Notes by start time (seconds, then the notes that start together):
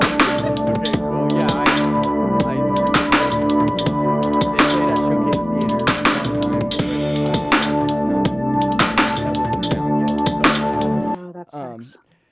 Already playing: C2 A3 D4 D5 A5
0.02 kick, snare, tambourine
0.12 closed hi-hat
0.20 snare, closed hi-hat
0.38 mid tom, tambourine
0.49 mid tom
0.57 closed hi-hat
0.67 mid tom
0.75 kick
0.85 tambourine
0.93 D2 B5, kick, closed hi-hat
1.30 closed hi-hat
1.40 closed hi-hat
1.48 kick, tambourine
1.67 D2, snare, closed hi-hat
1.77 tambourine
1.95 mid tom
2.03 closed hi-hat
2.22 C2
2.40 kick, closed hi-hat
2.68 mid tom
2.76 closed hi-hat
2.87 closed hi-hat
2.95 kick, snare, tambourine
3.13 snare, closed hi-hat
3.32 D2, mid tom, tambourine
3.42 mid tom
3.50 closed hi-hat
3.60 mid tom
3.68 kick
3.79 tambourine
3.86 D2, kick, closed hi-hat
4.23 closed hi-hat
4.33 closed hi-hat
4.41 kick, tambourine
4.60 D2, snare, closed hi-hat
4.70 tambourine
4.88 mid tom
4.96 closed hi-hat
5.14 E1
5.33 kick, closed hi-hat
5.61 closed hi-hat, mid tom
5.69 closed hi-hat
5.79 closed hi-hat
5.88 kick, snare, tambourine
5.98 closed hi-hat
6.06 snare, closed hi-hat
6.24 C2, mid tom, tambourine
6.35 mid tom
6.43 closed hi-hat
6.53 mid tom
6.61 kick
6.71 tambourine
6.79 D2 A5, kick, closed hi-hat, crash
7.16 closed hi-hat
7.26 closed hi-hat
7.34 kick, tambourine
7.52 D2, snare, closed hi-hat
7.62 tambourine
7.81 mid tom
7.89 closed hi-hat
8.07 C2
8.25 kick, closed hi-hat
8.54 mid tom
8.62 closed hi-hat
8.72 closed hi-hat
8.80 kick, snare, tambourine
8.98 snare, closed hi-hat
9.17 D2, mid tom, tambourine
9.27 mid tom
9.35 closed hi-hat
9.45 mid tom
9.53 kick
9.63 tambourine
9.71 D2, kick, closed hi-hat
10.08 closed hi-hat
10.18 closed hi-hat
10.26 kick, tambourine
10.45 D2, snare, closed hi-hat
10.55 tambourine
10.73 mid tom
10.81 closed hi-hat
11.00 E1